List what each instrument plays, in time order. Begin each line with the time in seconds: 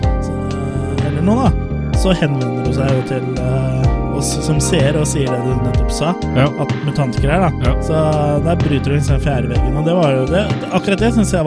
Already playing: fretless electric bass F1, analog synth pad G5
0.01 tine electric piano F3 G#3 C4 D4 G4, analog synth pad G#3 D6, kick, closed hi-hat
0.51 closed hi-hat
0.75 fretless electric bass F1
0.98 snare, closed hi-hat
1.46 kick, closed hi-hat
1.70 fretless electric bass D2
1.92 tine electric piano F3 A#3 D4 D#4 G4, analog synth pad G4 F5, kick, closed hi-hat
2.41 closed hi-hat
2.65 fretless electric bass D#2, closed hi-hat
2.89 snare, closed hi-hat
3.36 fretless electric bass C2, closed hi-hat
3.82 tine electric piano F3 A#3 D4 D#4 G4, analog synth pad A#4 F5 D#6, kick, closed hi-hat
4.32 closed hi-hat
4.56 fretless electric bass C2
4.79 snare, closed hi-hat
5.25 tine electric piano G#3 A#3 C4 D#4 G4, analog synth pad G5 C6, closed hi-hat
5.51 fretless electric bass G#1
5.74 kick, closed hi-hat
6.22 fretless electric bass D#2, closed hi-hat
6.46 closed hi-hat
6.69 snare, closed hi-hat
7.17 fretless electric bass C2, kick, closed hi-hat
7.42 fretless electric bass F1
7.63 tine electric piano F3 G#3 C4 D4 G4, analog synth pad G#3 D6, kick, closed hi-hat
8.13 closed hi-hat
8.37 fretless electric bass F1
8.60 snare, closed hi-hat
9.08 kick, closed hi-hat
9.32 fretless electric bass D2
9.54 tine electric piano F3 A#3 D4 D#4 G4, analog synth pad G4 F5, kick, closed hi-hat
10.03 closed hi-hat
10.27 fretless electric bass D#2, closed hi-hat
10.50 snare, closed hi-hat
10.98 fretless electric bass C2, closed hi-hat